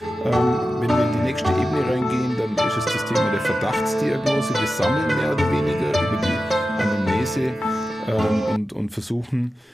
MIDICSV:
0, 0, Header, 1, 4, 480
1, 0, Start_track
1, 0, Tempo, 560224
1, 284, Time_signature, 4, 2, 24, 8
1, 7336, End_track
2, 0, Start_track
2, 0, Title_t, "Sitar"
2, 0, Program_c, 0, 104
2, 0, Note_on_c, 0, 69, 97
2, 277, Note_on_c, 0, 66, 92
2, 297, Note_off_c, 0, 69, 0
2, 755, Note_off_c, 0, 66, 0
2, 758, Note_on_c, 0, 62, 84
2, 1011, Note_on_c, 0, 69, 33
2, 1234, Note_off_c, 0, 62, 0
2, 1235, Note_off_c, 0, 69, 0
2, 1237, Note_on_c, 0, 66, 78
2, 1483, Note_on_c, 0, 69, 36
2, 1711, Note_off_c, 0, 69, 0
2, 1933, Note_off_c, 0, 66, 0
2, 1968, Note_on_c, 0, 69, 36
2, 2194, Note_off_c, 0, 69, 0
2, 2206, Note_on_c, 0, 74, 97
2, 2453, Note_off_c, 0, 74, 0
2, 2457, Note_on_c, 0, 71, 92
2, 2697, Note_off_c, 0, 71, 0
2, 2700, Note_on_c, 0, 72, 95
2, 2945, Note_off_c, 0, 72, 0
2, 2952, Note_on_c, 0, 71, 80
2, 3191, Note_off_c, 0, 71, 0
2, 3195, Note_on_c, 0, 69, 68
2, 3410, Note_off_c, 0, 69, 0
2, 3650, Note_on_c, 0, 74, 105
2, 3877, Note_off_c, 0, 74, 0
2, 3896, Note_on_c, 0, 71, 85
2, 4125, Note_off_c, 0, 71, 0
2, 4129, Note_on_c, 0, 72, 90
2, 4363, Note_on_c, 0, 71, 81
2, 4380, Note_off_c, 0, 72, 0
2, 4605, Note_off_c, 0, 71, 0
2, 4609, Note_on_c, 0, 69, 74
2, 4835, Note_off_c, 0, 69, 0
2, 4853, Note_on_c, 0, 69, 37
2, 5077, Note_off_c, 0, 69, 0
2, 5086, Note_on_c, 0, 74, 98
2, 5313, Note_off_c, 0, 74, 0
2, 5334, Note_on_c, 0, 71, 80
2, 5557, Note_off_c, 0, 71, 0
2, 5572, Note_on_c, 0, 72, 85
2, 5818, Note_on_c, 0, 71, 70
2, 5819, Note_off_c, 0, 72, 0
2, 6055, Note_on_c, 0, 69, 32
2, 6056, Note_off_c, 0, 71, 0
2, 6059, Note_off_c, 0, 69, 0
2, 6059, Note_on_c, 0, 69, 66
2, 6738, Note_off_c, 0, 69, 0
2, 6768, Note_on_c, 0, 69, 36
2, 6990, Note_off_c, 0, 69, 0
2, 7013, Note_on_c, 0, 60, 76
2, 7264, Note_on_c, 0, 69, 35
2, 7336, Note_off_c, 0, 60, 0
2, 7336, Note_off_c, 0, 69, 0
2, 7336, End_track
3, 0, Start_track
3, 0, Title_t, "Tanpura"
3, 0, Program_c, 1, 104
3, 0, Note_on_c, 1, 45, 51
3, 0, Note_on_c, 1, 50, 57
3, 0, Note_on_c, 1, 57, 61
3, 196, Note_off_c, 1, 45, 0
3, 199, Note_on_c, 1, 45, 58
3, 712, Note_off_c, 1, 50, 0
3, 715, Note_on_c, 1, 50, 54
3, 1208, Note_off_c, 1, 57, 0
3, 1208, Note_on_c, 1, 57, 61
3, 1719, Note_off_c, 1, 57, 0
3, 1719, Note_on_c, 1, 57, 64
3, 2219, Note_off_c, 1, 45, 0
3, 2223, Note_on_c, 1, 45, 61
3, 2721, Note_off_c, 1, 50, 0
3, 2725, Note_on_c, 1, 50, 68
3, 3221, Note_off_c, 1, 57, 0
3, 3221, Note_on_c, 1, 57, 57
3, 3732, Note_off_c, 1, 57, 0
3, 3732, Note_on_c, 1, 57, 64
3, 4230, Note_off_c, 1, 45, 0
3, 4233, Note_on_c, 1, 45, 58
3, 4722, Note_off_c, 1, 50, 0
3, 4725, Note_on_c, 1, 50, 67
3, 5229, Note_off_c, 1, 57, 0
3, 5229, Note_on_c, 1, 57, 65
3, 5729, Note_off_c, 1, 57, 0
3, 5729, Note_on_c, 1, 57, 58
3, 6054, Note_off_c, 1, 50, 0
3, 6054, Note_on_c, 1, 50, 61
3, 6549, Note_off_c, 1, 57, 0
3, 6549, Note_on_c, 1, 57, 66
3, 7049, Note_off_c, 1, 57, 0
3, 7049, Note_on_c, 1, 57, 54
3, 7336, Note_off_c, 1, 45, 0
3, 7336, Note_off_c, 1, 50, 0
3, 7336, Note_off_c, 1, 57, 0
3, 7336, End_track
4, 0, Start_track
4, 0, Title_t, "Tabla"
4, 285, Note_on_c, 9, 60, 80
4, 285, Note_on_c, 9, 64, 68
4, 371, Note_off_c, 9, 60, 0
4, 371, Note_off_c, 9, 64, 0
4, 532, Note_on_c, 9, 62, 60
4, 618, Note_off_c, 9, 62, 0
4, 771, Note_on_c, 9, 60, 80
4, 771, Note_on_c, 9, 64, 71
4, 857, Note_off_c, 9, 60, 0
4, 857, Note_off_c, 9, 64, 0
4, 1009, Note_on_c, 9, 64, 51
4, 1095, Note_off_c, 9, 64, 0
4, 1250, Note_on_c, 9, 63, 72
4, 1250, Note_on_c, 9, 64, 64
4, 1335, Note_off_c, 9, 63, 0
4, 1335, Note_off_c, 9, 64, 0
4, 1486, Note_on_c, 9, 60, 55
4, 1571, Note_off_c, 9, 60, 0
4, 1608, Note_on_c, 9, 37, 61
4, 1694, Note_off_c, 9, 37, 0
4, 1731, Note_on_c, 9, 60, 67
4, 1816, Note_off_c, 9, 60, 0
4, 2216, Note_on_c, 9, 60, 79
4, 2302, Note_off_c, 9, 60, 0
4, 2694, Note_on_c, 9, 60, 84
4, 2779, Note_off_c, 9, 60, 0
4, 3172, Note_on_c, 9, 60, 76
4, 3257, Note_off_c, 9, 60, 0
4, 3654, Note_on_c, 9, 63, 67
4, 3740, Note_off_c, 9, 63, 0
4, 3893, Note_on_c, 9, 60, 56
4, 3979, Note_off_c, 9, 60, 0
4, 4139, Note_on_c, 9, 60, 77
4, 4139, Note_on_c, 9, 64, 64
4, 4225, Note_off_c, 9, 60, 0
4, 4225, Note_off_c, 9, 64, 0
4, 4612, Note_on_c, 9, 60, 76
4, 4612, Note_on_c, 9, 64, 72
4, 4698, Note_off_c, 9, 60, 0
4, 4698, Note_off_c, 9, 64, 0
4, 4855, Note_on_c, 9, 64, 55
4, 4941, Note_off_c, 9, 64, 0
4, 5097, Note_on_c, 9, 60, 71
4, 5097, Note_on_c, 9, 64, 60
4, 5183, Note_off_c, 9, 60, 0
4, 5183, Note_off_c, 9, 64, 0
4, 5337, Note_on_c, 9, 64, 47
4, 5423, Note_off_c, 9, 64, 0
4, 5577, Note_on_c, 9, 60, 69
4, 5662, Note_off_c, 9, 60, 0
4, 6053, Note_on_c, 9, 63, 99
4, 6053, Note_on_c, 9, 64, 84
4, 6139, Note_off_c, 9, 63, 0
4, 6139, Note_off_c, 9, 64, 0
4, 6526, Note_on_c, 9, 60, 77
4, 6612, Note_off_c, 9, 60, 0
4, 7003, Note_on_c, 9, 63, 69
4, 7003, Note_on_c, 9, 64, 70
4, 7088, Note_off_c, 9, 63, 0
4, 7088, Note_off_c, 9, 64, 0
4, 7245, Note_on_c, 9, 60, 52
4, 7330, Note_off_c, 9, 60, 0
4, 7336, End_track
0, 0, End_of_file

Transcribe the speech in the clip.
Ähm, wenn wir in die nächste Ebene reingehen, dann ist es das Thema der Verdachtsdiagnose. Wir sammeln mehr oder weniger über die Anamnese ähm, und, und versuchen,